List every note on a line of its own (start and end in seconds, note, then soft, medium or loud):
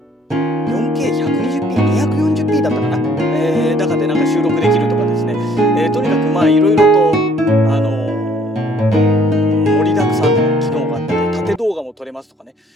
0.30 1.38 D#3 medium
0.30 1.25 C#4 medium
0.30 1.02 F4 medium
0.67 1.76 A#3 medium
1.03 1.26 F4 medium
1.26 1.73 C#4 medium
1.26 1.75 F4 medium
1.39 1.61 F3 medium
1.62 1.74 F#3 medium
1.76 3.17 G#2 medium
1.76 2.68 B3 medium
1.76 2.69 D#4 medium
1.76 2.48 F#4 medium
2.11 3.16 D#3 soft
2.48 2.70 G#4 medium
2.70 3.16 B3 medium
2.70 3.17 D#4 medium
2.70 3.17 F#4 medium
2.82 3.04 B2 medium
3.04 3.17 C#3 medium
3.17 4.61 D#3 medium
3.17 4.13 C#4 medium
3.17 3.89 F4 medium
3.55 4.62 A#3 medium
3.90 4.15 F4 medium
4.15 4.61 C#4 medium
4.15 4.49 F4 medium
4.49 4.64 F4 medium
4.62 6.05 A#2 medium
4.62 5.55 G#3 medium
4.62 5.55 D4 medium
4.62 5.33 G#4 medium
4.98 6.04 F3 soft
5.34 5.56 B4 medium
5.56 6.04 G#3 medium
5.56 5.91 D4 medium
5.56 6.04 G#4 medium
5.93 6.04 D4 medium
6.04 7.48 D#3 medium
6.04 7.46 A#3 medium
6.04 6.41 C#4 soft
6.04 6.77 F#4 soft
6.41 7.13 D#4 medium
6.78 7.13 G#4 loud
7.13 7.27 F#4 loud
7.38 8.06 E4 medium
7.47 8.77 A2 medium
7.47 8.90 C#4 medium
8.08 8.90 E4 soft
8.56 8.79 B2 medium
8.79 8.91 A2 medium
8.91 10.33 G#2 medium
8.91 10.35 D#3 medium
8.91 9.50 B3 medium
8.91 9.31 D#4 soft
8.91 9.65 A#4 medium
9.32 9.99 D#4 medium
9.51 10.34 B3 soft
9.66 10.23 G#4 medium
10.00 10.22 A#2 medium
10.00 10.35 F#4 loud
10.22 10.35 B2 medium
10.22 11.07 A#4 loud
10.35 10.71 C3 medium
10.35 10.94 D#3 soft
10.35 11.06 A#3 medium
10.35 11.06 D#4 medium
10.72 10.94 C#3 medium
10.96 11.08 D#3 medium
11.08 11.43 F2 medium
11.08 11.56 F3 medium
11.08 11.56 C4 medium
11.08 11.56 D#4 medium
11.08 11.56 A4 medium
11.45 11.56 G2 medium